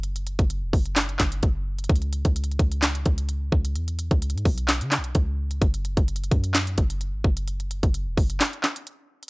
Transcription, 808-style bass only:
\new Staff \with { instrumentName = "808-style bass" } { \clef bass \time 4/4 \key cis \minor \tempo 4 = 129 fis,,8. fis,,8 e,,16 fis,,4 fis,,8 fis,,4 | cis,8. cis,8. cis,4 cis,4 cis,8 | e,8. cis,8 gis,16 b,,8. cis16. b,,16. cis,4 | fis,,8. fis,,8. fis,4 fis,,8. gis,,16 fis,,8~ |
fis,,8. fis,,8 e,,16 fis,,8 r2 | }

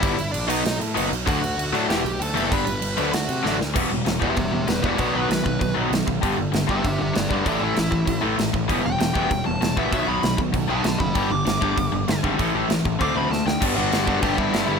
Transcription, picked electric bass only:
\new Staff \with { instrumentName = "Picked electric bass" } { \clef bass \time 4/4 \key e \minor \tempo 4 = 195 g,,8 g,,8 ais,,8 b,,8 b,,8 a,8 fis,,8 b,,8 | d,8 d,8 d,8 a,8 e,,8 b,,8 d,8 fis,,8 | g,,8 g,,8 g,,8 d,8 d,8 c8 a,,8 d,8 | e,,8 e,,8 e,,8 e,,8 e,,8 e,,8 e,,8 e,,8 |
b,,8 b,,8 b,,8 b,,8 b,,8 b,,8 b,,8 b,,8 | g,,8 g,,8 g,,8 g,,8 g,,8 g,,8 g,,8 g,,8 | a,,8 a,,8 a,,8 a,,8 a,,8 a,,8 a,,8 a,,8 | e,,8 e,,8 e,,8 e,,8 e,,8 e,,8 e,,8 ais,,8 |
b,,8 b,,8 b,,8 b,,8 b,,8 b,,8 b,,8 fis,,8 | g,,8 g,,8 g,,8 g,,8 g,,8 g,,8 g,,8 gis,,8 | a,,8 a,,8 a,,8 a,,8 d,8 d,8 d,8 d,8 | \key g \major g,,8 g,,8 g,,8 g,,8 g,,8 g,,8 g,,8 g,,8 | }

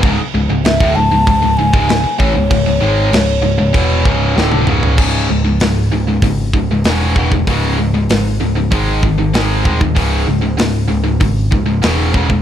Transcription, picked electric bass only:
\new Staff \with { instrumentName = "Picked electric bass" } { \clef bass \time 4/4 \key cis \minor \tempo 4 = 96 cis,,16 r16 cis,,16 cis,,16 cis,,16 d,,16 cis,,16 cis,,16 cis,,16 cis,,16 cis,,16 cis,,16 cis,,16 r16 a,,16 cis,,16 | cis,,16 cis,,16 gis,,8 cis,,8 cis,,16 cis,,16 e,,8 cis,,8 d,,8 cis,,8 | cis,,8 cis,,8 cis,,8 cis,,8 gis,,8 cis,,8 e,,8 e,,8 | cis,,4 gis,,8 cis,,8 gis,,8 gis,,8 gis,,8 dis,,8 |
cis,,8 cis,,8 cis,,8 cis,,8 gis,,8 cis,,8 e,,8 e,,8 | }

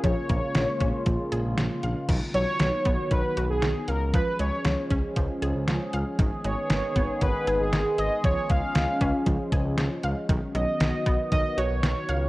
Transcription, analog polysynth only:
\new Staff \with { instrumentName = "Analog polysynth" } { \time 4/4 \key des \mixolydian \tempo 4 = 117 des''2. r4 | r8 des''4. ces''8. aes'8. bes'8 | ces''8 des''4 r2 r8 | r8 des''4. ces''8. aes'8. ees''8 |
des''8 f''2 r4. | r8 ees''4. ees''8 des''8 des''4 | }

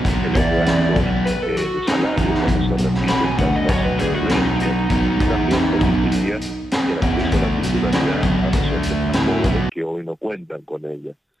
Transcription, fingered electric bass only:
\new Staff \with { instrumentName = "Fingered electric bass" } { \clef bass \time 4/4 \key e \major \tempo 4 = 99 b,,8 e,4 b,,8 r4. e,8 | b,,8 b,,8 b,,8 d,8 b,,8 d,8 b,,4 | b,,8 e,4 b,,8 r4. e,8 | d,8 b,,8 d,8 b,,8 d,4 a,8 b,,8 | }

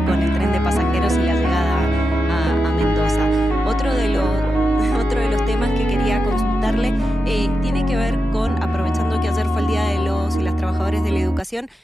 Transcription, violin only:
\new Staff \with { instrumentName = "Violin" } { \time 4/4 \key cis \minor \tempo 4 = 86 e'8 gis'8 fis'8 e'8 fis'8 e'8 e'8 gis'8~ | gis'4 fis'8 e'8 dis'8 fis'8 gis'4 | a'8 gis'8 fis'8 e'8 dis'4 cis'8 e'8 | fis'2.~ fis'8 r8 | }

